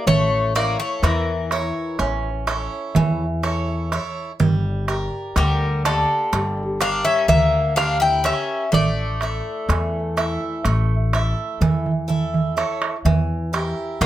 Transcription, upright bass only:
0.07 0.74 A1 medium
1.03 1.70 E2 loud
1.99 2.67 A1 medium
2.96 3.97 E2 medium
4.40 5.08 G1 medium
5.36 6.04 D2 loud
6.33 7.00 G1 medium
7.28 8.29 D2 medium
8.73 9.40 A1 medium
9.69 10.36 E2 medium
10.65 11.32 A1 medium
11.61 12.62 E2 medium
13.05 13.72 E2 medium
14.01 14.05 A#2 loud

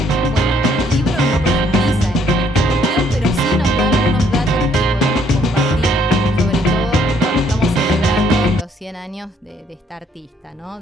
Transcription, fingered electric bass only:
0.00 0.30 G#1 medium
0.37 0.60 A#1 medium
0.91 1.14 A#1 medium
1.34 1.44 D#2 medium
1.46 1.69 G#1 medium
1.74 2.08 G#2 medium
2.15 2.49 G#1 medium
2.56 2.78 A#1 medium
3.10 3.33 A#1 medium
3.52 3.63 D#2 medium
3.64 3.88 G#1 medium
3.93 4.27 G#2 medium
4.34 4.68 G#1 medium
4.74 4.97 A#1 medium
5.29 5.52 A#1 medium
5.71 5.82 D#2 medium
5.83 6.07 G#1 loud
6.12 6.46 G#2 medium
6.53 6.87 G#1 medium
6.94 7.17 A#1 medium
7.48 7.71 A#1 medium
7.89 8.01 D#2 medium
8.02 8.26 G#1 loud
8.31 8.62 G#2 medium

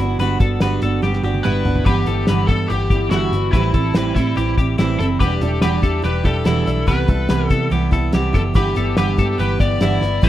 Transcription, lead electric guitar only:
1.44 1.87 B4 medium
1.85 2.50 G4 medium
2.47 2.70 A4 medium
2.68 3.10 G4 medium
3.10 3.50 F#4 medium
3.52 4.14 E4 medium
4.15 4.54 E4 medium
5.00 5.05 A4 medium
5.20 5.59 G4 medium
5.62 6.01 G4 medium
6.05 6.25 B4 medium
6.25 6.88 A4 medium
6.88 7.46 B4 medium
7.46 7.68 A4 medium
8.35 8.41 A4 medium
8.56 8.97 G4 medium
8.98 9.37 G4 medium
9.40 9.59 B4 medium
9.60 10.25 D5 medium
10.23 10.29 C5 medium

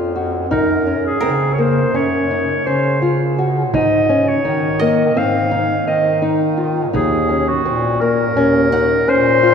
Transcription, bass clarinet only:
0.00 0.53 F2 medium
0.51 1.12 F#2 medium
1.23 1.96 C#3 medium
1.94 2.55 F#2 medium
2.66 3.74 C#3 medium
3.72 4.33 G#2 medium
4.43 5.17 D#3 medium
5.16 5.76 G#2 medium
5.87 6.95 D#3 medium
6.93 7.54 D#2 medium
7.64 8.37 A#2 medium
8.36 8.96 D#2 medium
9.07 9.54 A#2 medium

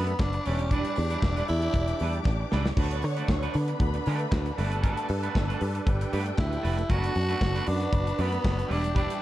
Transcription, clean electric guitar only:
0.00 0.11 A3 medium
0.08 muted clean electric guitar stroke medium
0.21 muted clean electric guitar stroke soft
0.34 muted clean electric guitar stroke soft
0.45 0.62 G3 medium
0.45 0.60 D4 medium
0.45 0.59 E4 medium
0.45 0.59 B4 medium
0.60 muted clean electric guitar stroke soft
0.72 0.95 G3 medium
0.72 0.95 D4 medium
0.72 0.95 E4 medium
0.72 0.96 B4 medium
1.11 1.23 G3 medium
1.11 1.23 D4 soft
1.11 1.23 E4 medium
1.11 1.23 B4 medium
1.37 1.47 G3 medium
1.37 1.47 D4 medium
1.37 1.48 E4 medium
1.37 1.48 B4 medium
1.48 muted clean electric guitar stroke soft
1.63 muted clean electric guitar stroke soft
1.75 muted clean electric guitar stroke soft
1.89 muted clean electric guitar stroke soft
2.02 2.18 G3 medium
2.02 2.15 D4 medium
2.02 2.15 E4 medium
2.02 2.14 B4 medium
2.16 muted clean electric guitar stroke soft
2.27 muted clean electric guitar stroke soft
2.40 muted clean electric guitar stroke soft
2.51 2.68 G3 medium
2.51 2.66 D4 medium
2.51 2.65 E4 medium
2.51 2.65 B4 medium
2.66 muted clean electric guitar stroke medium
2.78 3.01 A3 medium
2.78 3.01 D4 medium
2.78 3.02 F#4 loud
2.78 3.02 B4 loud
3.04 muted clean electric guitar stroke soft
3.17 3.28 A3 medium
3.17 3.28 D4 medium
3.17 3.28 F#4 medium
3.17 3.29 B4 medium
3.29 muted clean electric guitar stroke soft
3.42 3.54 A3 medium
3.42 3.55 D4 medium
3.42 3.54 F#4 medium
3.42 3.55 B4 medium
3.55 muted clean electric guitar stroke soft
3.69 muted clean electric guitar stroke soft
3.80 muted clean electric guitar stroke soft
3.95 muted clean electric guitar stroke soft
4.07 4.27 A3 medium
4.07 4.20 D4 medium
4.07 4.20 F#4 medium
4.07 4.19 B4 medium
4.20 muted clean electric guitar stroke soft
4.32 muted clean electric guitar stroke soft
4.46 muted clean electric guitar stroke soft
4.58 4.71 A3 medium
4.58 4.70 D4 medium
4.58 4.69 F#4 medium
4.58 4.69 B4 medium
4.70 4.81 A3 medium
4.70 4.81 D4 medium
4.70 4.82 F#4 medium
4.70 4.82 B4 medium
4.82 5.06 A3 medium
4.82 5.07 D4 medium
4.82 5.07 F#4 loud
4.82 5.07 B4 loud
5.09 muted clean electric guitar stroke soft
5.23 5.34 A3 soft
5.23 5.35 D4 medium
5.23 5.35 F#4 medium
5.23 5.35 B4 medium
5.35 muted clean electric guitar stroke soft
5.48 5.60 A3 medium
5.48 5.61 D4 medium
5.48 5.61 F#4 medium
5.48 5.61 B4 medium
5.62 muted clean electric guitar stroke soft
5.75 muted clean electric guitar stroke medium
5.87 muted clean electric guitar stroke soft
6.01 muted clean electric guitar stroke soft
6.13 6.29 A3 medium
6.13 6.25 D4 medium
6.13 6.25 F#4 medium
6.13 6.24 B4 medium
6.25 muted clean electric guitar stroke soft
6.38 muted clean electric guitar stroke soft
6.51 muted clean electric guitar stroke medium
6.62 6.80 A3 medium
6.62 6.77 D4 medium
6.62 6.76 F#4 medium
6.62 6.77 B4 medium
6.77 muted clean electric guitar stroke soft
6.89 7.13 A3 medium
6.89 7.13 D4 medium
6.89 7.13 F#4 medium
6.89 7.13 B4 medium
7.15 muted clean electric guitar stroke soft
7.28 7.40 A3 soft
7.28 7.40 D4 medium
7.28 7.40 F#4 medium
7.28 7.41 B4 medium
7.41 muted clean electric guitar stroke soft
7.55 7.66 A3 medium
7.55 7.66 D4 medium
7.55 7.67 F#4 medium
7.55 7.67 B4 medium
7.67 muted clean electric guitar stroke soft
7.81 muted clean electric guitar stroke soft
7.93 muted clean electric guitar stroke soft
8.06 muted clean electric guitar stroke soft
8.18 8.35 A3 medium
8.18 8.32 D4 medium
8.18 8.31 F#4 medium
8.18 8.31 B4 medium
8.32 muted clean electric guitar stroke soft
8.44 muted clean electric guitar stroke soft
8.57 muted clean electric guitar stroke soft
8.68 8.86 G3 medium
8.68 8.83 D4 medium
8.68 8.82 E4 loud
8.68 8.81 B4 medium
8.83 muted clean electric guitar stroke soft
8.95 9.19 G3 medium
8.95 9.19 D4 medium
8.95 9.20 E4 medium
8.95 9.20 B4 medium

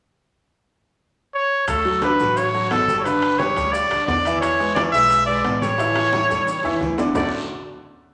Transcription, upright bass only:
1.68 2.16 D2 medium
2.20 2.67 A1 medium
2.71 3.51 G1 medium
3.57 3.88 D2 medium
3.91 4.07 D2 medium
4.08 4.88 E2 medium
4.93 5.41 B1 medium
5.45 6.24 A1 medium
6.30 6.62 E2 medium
6.64 6.80 E2 medium
6.81 7.11 D2 medium
7.15 7.31 D2 medium

